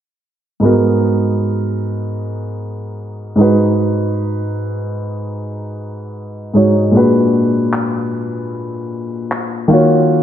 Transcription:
0.60 grand piano G#2 G#3 B3
0.64 grand piano F#4 A#4
3.36 grand piano G#2 G#3 D#4
3.40 grand piano F#4 B4
6.54 grand piano G#2 G#3 D#4 F#4 C#5
6.92 grand piano A#2 G#3 D4
6.96 grand piano F#4 B4
7.73 clap
9.32 clap
9.68 grand piano D#3 A#3 F4
9.72 grand piano F#4 C#5

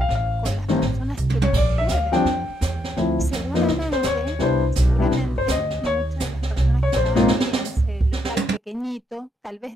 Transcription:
0.01 grand piano F5
0.09 upright bass A1, brush sweep, snare
0.15 grand piano F5
0.45 upright bass G1, snare, hi-hat pedal
0.68 grand piano D#3 G3 A3 C4, snare
0.81 upright bass A1, brush sweep, snare
1.17 upright bass C2, hi-hat pedal
1.30 high tom
1.42 grand piano C#5, high tom
1.53 upright bass A#1, grand piano D5, brush sweep, kick, snare, crash
1.78 grand piano E5
1.88 upright bass D2, grand piano F5, snare, hi-hat pedal
2.12 grand piano F3 G3 C4 D4 G5, snare
2.25 upright bass F2, brush sweep, snare
2.49 muted upright bass stroke
2.61 upright bass E2, snare, hi-hat pedal
2.84 snare
2.96 upright bass D2, grand piano F3 A3 C4 E4, brush sweep, snare
3.19 kick
3.32 upright bass F2, snare, hi-hat pedal
3.54 grand piano F3 A#3 B3 D#4, snare
3.68 upright bass C#2, brush sweep, snare
3.81 snare
3.92 grand piano C5, muted upright bass stroke, snare
4.03 upright bass D#2, grand piano C#5, snare, hi-hat pedal
4.27 snare
4.39 upright bass C2, grand piano G3 B3 D4 E4 C5, brush sweep, snare
4.75 upright bass B1, snare, hi-hat pedal
4.98 grand piano G3 B3 D4 E4
5.11 upright bass C2, brush sweep, snare
5.24 upright bass B1
5.36 upright bass G1, grand piano C5
5.48 upright bass D2, grand piano D#5, snare, hi-hat pedal
5.70 snare
5.83 upright bass D#2, grand piano C#5, brush sweep, snare
6.20 upright bass C#2, snare, hi-hat pedal
6.42 snare
6.56 upright bass C2, brush sweep, snare
6.83 grand piano C#5
6.92 upright bass A#1, snare, hi-hat pedal
6.96 grand piano C5
7.05 snare
7.15 grand piano G#2 A#3 C4 D#4 F4, snare
7.28 snare
7.40 snare
7.53 snare
7.64 hi-hat pedal
7.77 kick
8.01 kick
8.13 snare
8.25 snare
8.36 hi-hat pedal, high tom
8.49 high tom

